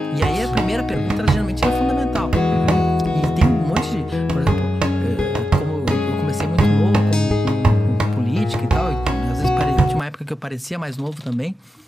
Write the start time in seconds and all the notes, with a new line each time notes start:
Already playing: G#2 D#3 C4 D#4 G#4
0.21 B1 B2 F#4, cajon bass, cajon slap
0.40 cajon slap
0.57 D#4, cajon slap
0.93 B1 G#4, cajon slap
1.10 cajon slap
1.27 B1, cajon bass
1.46 cajon slap
1.63 B3 D#4 F#4, cajon slap
1.98 cajon slap
2.15 cajon slap
2.33 E2 E3 G#3 F#4, cajon bass, cajon slap
2.51 cajon slap
2.68 F#4, cajon slap
3.05 E2 F#4, cajon slap
3.24 cajon slap
3.41 E2 C#3, cajon bass
3.59 cajon slap
3.77 D#3, cajon slap
4.12 E3, cajon slap
4.30 cajon slap
4.47 F#2 G#4, cajon bass, cajon slap
4.64 cajon slap
4.82 C#4, cajon slap
5.18 F#2 G#4, cajon slap
5.35 cajon slap
5.52 F#2, cajon bass
5.70 cajon slap
5.88 G#3 C#4 G#4, cajon slap
6.23 cajon slap
6.40 cajon slap
6.58 G#2 G#4, cajon bass
6.77 cajon slap
6.95 C4, cajon slap
7.12 D#4, cajon slap
7.30 G#2 G#4
7.47 cajon slap
7.65 F#2 G#2, cajon bass, cajon slap
8.00 G#2, cajon slap
8.36 A#2
8.54 cajon slap
8.71 B1 B2 F#4, cajon bass, cajon slap
8.89 cajon slap
9.06 C#4, cajon slap
9.42 B1 F#4, cajon slap
9.61 cajon slap
9.77 B1, cajon bass
9.96 cajon slap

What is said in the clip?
E aí a primeira pergunta, ela, geralmente, ela é fundamental. E tem um monte de, por exemplo, eh, como eu comecei muito novo com, com, com política e tal, e às vezes pare... tinha uma época que eu parecia mais novo também.